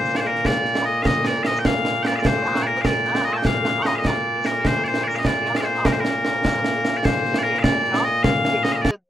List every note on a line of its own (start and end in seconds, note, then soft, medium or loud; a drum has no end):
0.00 8.91 A#2 medium
0.00 8.91 A#3 medium
0.00 0.16 C5 loud
0.06 snare soft
0.15 0.20 D5 medium
0.15 snare medium
0.20 0.27 C5 medium
0.27 0.46 A#4 loud
0.35 snare soft
0.45 0.85 D5 medium
0.45 concert bass drum soft
0.45 snare medium
0.65 snare soft
0.75 snare medium
0.85 1.02 D#5 medium
1.02 1.26 D#5 loud
1.02 1.06 F5 loud
1.02 concert bass drum medium
1.02 snare loud
1.25 1.43 D5 medium
1.25 snare medium
1.43 1.59 D#5 loud
1.43 1.46 F5 loud
1.43 snare medium
1.59 1.66 G5 medium
1.65 2.03 F5 loud
1.65 concert bass drum medium
1.65 snare loud
1.85 snare medium
2.03 2.16 D5 medium
2.03 2.07 G5 medium
2.03 snare medium
2.16 2.26 D5 medium
2.16 2.19 F5 medium
2.25 2.62 C5 medium
2.25 concert bass drum medium
2.25 snare loud
2.45 snare soft
2.55 snare medium
2.62 2.67 D5 medium
2.67 2.81 A#4 medium
2.75 snare soft
2.81 2.85 F5 medium
2.81 concert bass drum soft
2.81 snare medium
2.85 3.24 D5 medium
3.05 snare soft
3.15 snare medium
3.24 3.33 D#5 medium
3.33 3.37 A5 medium
3.37 3.47 G5 medium
3.45 3.83 F5 loud
3.45 concert bass drum medium
3.45 snare medium
3.65 snare medium
3.83 3.95 D#5 loud
3.83 3.86 G5 loud
3.83 snare medium
3.95 4.07 D#5 medium
3.95 3.99 F5 medium
4.05 4.46 D5 medium
4.05 concert bass drum soft
4.05 snare medium
4.45 4.67 A#4 medium
4.45 snare medium
4.65 4.84 C5 medium
4.65 concert bass drum medium
4.65 snare medium
4.84 5.04 C5 medium
4.84 4.88 D5 medium
4.84 snare soft
4.94 snare medium
5.04 5.15 A#4 medium
5.04 5.07 D5 medium
5.14 5.19 F5 medium
5.14 snare soft
5.19 5.26 D#5 medium
5.25 5.56 D5 medium
5.25 concert bass drum soft
5.25 snare medium
5.45 snare soft
5.55 5.60 F5 medium
5.55 snare medium
5.60 5.65 D5 medium
5.65 5.86 C5 medium
5.75 snare soft
5.85 5.92 A#4 medium
5.85 concert bass drum medium
5.85 snare loud
5.92 6.00 C5 medium
6.00 6.97 A#4 medium
6.05 snare medium
6.25 snare medium
6.45 concert bass drum medium
6.45 snare medium
6.64 snare medium
6.85 snare medium
6.97 7.05 D5 medium
7.05 7.38 C5 medium
7.05 concert bass drum medium
7.05 snare loud
7.25 snare soft
7.34 snare medium
7.38 7.43 D5 medium
7.43 7.59 A#4 medium
7.55 snare soft
7.59 8.04 D5 medium
7.59 7.63 F5 medium
7.64 concert bass drum medium
7.64 snare medium
7.84 snare soft
7.94 snare medium
8.04 8.23 D#5 loud
8.23 8.63 F5 loud
8.23 concert bass drum medium
8.23 snare loud
8.45 snare medium
8.63 8.72 D#5 loud
8.63 snare medium
8.72 8.81 D#5 medium
8.72 8.76 F5 medium
8.81 8.91 D5 loud
8.81 concert bass drum medium
8.81 snare medium